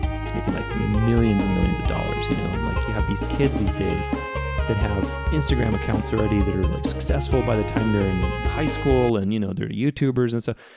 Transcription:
<<
  \new Staff \with { instrumentName = "Clean electric guitar" } { \time 4/4 \key aes \major \tempo 4 = 132 <ees' g'>8 <f' aes'>4 <g' bes'>8 <aes' c''>8 <f' aes'>8 <ees' bes'>4 | <ees' g'>8 <f' aes'>4 <g' bes'>8 <aes' c''>8 <g' bes'>8 <ees' aes'>8 <ees' g'>8 | <ees' aes'>8 <aes' c''>4 <bes' des''>8 <aes' ees''>8 <aes' c''>8 <aes' des''>4 | <ees' aes'>8 <g' bes'>4 <aes' c''>8 <aes' des''>8 <aes' c''>8 <ees' bes'>8 <f' aes'>8 |
<ees' g'>8 <f' aes'>4 <g' bes'>8 <aes' c''>8 <f' aes'>8 <ees' bes'>4 | }
  \new Staff \with { instrumentName = "Trumpet" } { \time 4/4 \key aes \major ees'4 bes'8 aes'8 g'8 aes'4. | aes'4. bes'2 r8 | aes'4 c''4 bes'4 bes'4 | aes'8 aes'8 aes'2 r4 |
ees'4 bes'8 aes'2~ aes'8 | }
  \new Staff \with { instrumentName = "Fingered electric bass" } { \clef bass \time 4/4 \key aes \major aes,,4. bes,,4 aes,,8 aes,,8 bes,,8 | aes,,4. bes,,4 aes,,8 bes,,8 des,8~ | des,4. des,4 ees,8 des,8 des,8 | des,4. c,4 des,8 c,8 des,8 |
aes,,4. bes,,4 aes,,4. | }
  \new DrumStaff \with { instrumentName = "Drums" } \drummode { \time 4/4 <hh bd>8 hh8 <hh sn>8 hh8 <hh bd>8 <hh bd>8 <hh sn>8 <hh bd>8 | <hh bd>8 hh8 <hh sn>8 hh8 <hh bd>8 <hh bd sn>8 sn16 sn16 sn16 sn16 | <cymc bd>8 hh8 <hh sn>8 hh8 <hh bd>8 <hh bd>8 <hh sn>8 <hh bd>8 | <hh bd>8 hh8 <hh sn>8 hh8 <hh bd>8 <hh bd>8 <hh sn>8 <hh bd>8 |
<hh bd>8 hh8 <hh sn>8 hh8 <hh bd>8 <hh bd sn>8 <hh sn>8 <hho bd>8 | }
>>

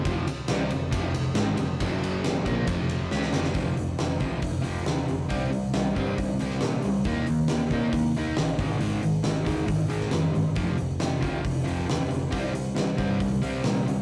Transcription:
<<
  \new Staff \with { instrumentName = "Overdriven electric guitar" } { \clef bass \time 4/4 \key f \minor \tempo 4 = 137 <f, c f>8 r8 <c g c'>8 <f, c>8 <f, c f>8 <f, c>8 <aes, ees aes>8 <f, c>8 | <ges, des ges>4. <bes, f bes>8 <f, c f>4 <des aes des'>8 <f, c f>8 | <f, c f>8 <f, c>8 <f, c>8 <f, c f>8 <f, c>8 <f, c f>8 <f, c>8 <f, c>8 | <c g c'>8 <c g>8 <c g>8 <c g c'>8 <c g>8 <c g c'>8 <c g>8 <c g>8 |
<ees bes ees'>8 <ees bes>8 <ees bes>8 <ees bes ees'>8 <ees bes>8 <ees bes ees'>8 <ees bes>8 <aes, ees aes>8 | <aes, ees aes>8 <aes, ees>8 <aes, ees>8 <aes, ees aes>8 <aes, ees>8 <aes, ees aes>8 <aes, ees>8 <aes, ees>8 | <f, c f>8 <f, c>8 <f, c>8 <f, c f>8 <f, c>8 <f, c f>8 <f, c>8 <f, c>8 | <c g c'>8 <c g>8 <c g>8 <c g c'>8 <c g>8 <c g c'>8 <c g>8 <c g>8 | }
  \new Staff \with { instrumentName = "Picked electric bass" } { \clef bass \time 4/4 \key f \minor f,,8 r8 c,8 f,,8 f,,8 f,,8 aes,,8 f,,8 | ges,,4. bes,,8 f,,4 des,8 f,,8 | f,,8 f,,8 f,,8 c,8 f,,8 f,,8 ees,8 f,,8 | c,8 c,8 c,8 g,8 c,8 c,8 bes,8 des,8 |
ees,8 ees,8 ees,8 bes,8 ees,8 ees,8 bes,,8 aes,,8 | aes,,8 aes,,8 aes,,8 ees,8 aes,,8 aes,,8 f,8 g,,8 | f,,8 f,,8 f,,8 c,8 f,,8 f,,8 ees,8 f,,8 | c,8 c,8 c,8 g,8 c,8 c,8 bes,8 des,8 | }
  \new DrumStaff \with { instrumentName = "Drums" } \drummode { \time 4/4 <bd cymr>8 cymr8 <cymr sn>8 cymr8 <bd cymr>8 cymr8 <cymr sn>8 cymr8 | <bd cymr>8 cymr8 <cymr sn>8 <bd cymr>8 <bd cymr>8 cymr8 sn16 sn16 sn16 sn16 | <hho bd>8 hho8 <hho sn>8 <hho bd>8 <hho bd>8 hho8 <hho sn>8 hho8 | <hho bd>8 hho8 <hho sn>8 <hho bd>8 <hho bd>8 hho16 sn16 <hho sn>8 hho8 |
<hho bd>8 hho8 <hho sn>8 <hho bd>8 <hho bd>8 hho8 <hho sn>8 <hho bd>8 | hho8 hho8 <hho sn>8 <hho bd>8 <hho bd>8 hho16 sn16 <hho sn>8 hho8 | <hho bd>8 hho8 <hho sn>8 <hho bd>8 <hho bd>8 hho8 <hho sn>8 hho8 | <hho bd>8 hho8 <hho sn>8 <hho bd>8 <hho bd>8 hho8 <hho sn>8 hho8 | }
>>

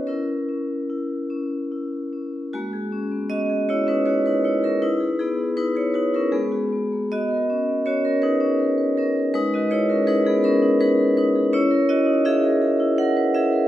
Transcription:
\new Staff \with { instrumentName = "Vibraphone" } { \time 3/4 \key gis \minor \tempo 4 = 80 << { <e' ais'>2~ <e' ais'>8 r8 | <ais fis'>4 <fis' dis''>8 <e' cis''>16 <dis' b'>16 <fis' cis''>16 <dis' b'>16 <e' cis''>16 <cis' ais'>16 | <dis' b'>8 <b gis'>8 <dis' b'>16 <e' cis''>16 <dis' b'>16 <cis' ais'>16 <b gis'>4 | <fis' dis''>4 <fis' cis''>16 <cis' ais'>16 <dis' b'>4 <cis' ais'>8 |
<dis' b'>16 <fis' dis''>16 <e' cis''>16 <cis' ais'>16 <dis' b'>16 <b gis'>16 <cis' ais'>8 <dis' b'>8 <dis' b'>8 | <e' cis''>8 <fis' dis''>8 <gis' e''>4 <ais' fis''>8 <gis' e''>8 | } \\ { cis'8 cis'8 e'8 cis'8 e'8 cis'8 | gis16 gis'16 cis'16 b16 cis'16 gis'16 fis'16 cis'16 gis'16 ais'16 cis'16 gis'16 | e'16 gis'16 e'16 dis'16 e'16 gis'16 fis'16 e'16 gis16 fis'16 b16 ais16 | b16 ais'16 cis'16 b16 cis'8 gis'16 cis'16 ais'16 b'16 r16 ais'16 |
gis16 ais'16 gis'16 fis'16 gis'16 dis'8 dis'16 gis'16 ais'16 r16 gis'16 | cis'16 ais'16 e'16 dis'16 e'16 ais'16 gis'16 e'8 b'16 e'16 ais'16 | } >> }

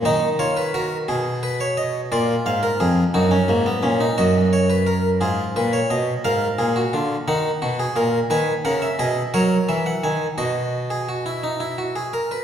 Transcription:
<<
  \new Staff \with { instrumentName = "Harpsichord" } { \time 6/8 \key ees \minor \tempo 4. = 58 << { ees''8 des''16 ces''16 bes'8 aes'8 ces''16 des''16 ees''8 | d''8 f''16 bes'16 aes'8 ges'4. | ees''8 des''16 ces''16 bes'8 aes'8 ces''16 des''16 ees''8 | f''4. ges''4. |
\key b \major gis''8 fis''16 e''16 dis''8 cis''8 e''16 fis''16 gis''8 | dis''2~ dis''8 r8 | } \\ { ees'8 f'8 ges'8 r4. | f'4. ees'16 des'16 bes16 ces'16 des'16 ees'16 | ges'4. f'4. | bes'8 aes'16 ges'16 f'8 ees'8 ges'16 aes'16 bes'8 |
b'8 ais'8 gis'8 ais'4. | fis'8. gis'16 fis'16 e'16 dis'16 e'16 fis'16 gis'16 ais'16 b'16 | } >> }
  \new Staff \with { instrumentName = "Harpsichord" } { \clef bass \time 6/8 \key ees \minor ees4. ces4. | bes,8 aes,8 f,8 ges,8 aes,8 bes,8 | ges,4. aes,8 bes,8 ces8 | aes,8 bes,8 d8 ees8 ces8 bes,8 |
\key b \major dis8 cis8 b,8 fis8 e8 dis8 | b,2~ b,8 r8 | }
>>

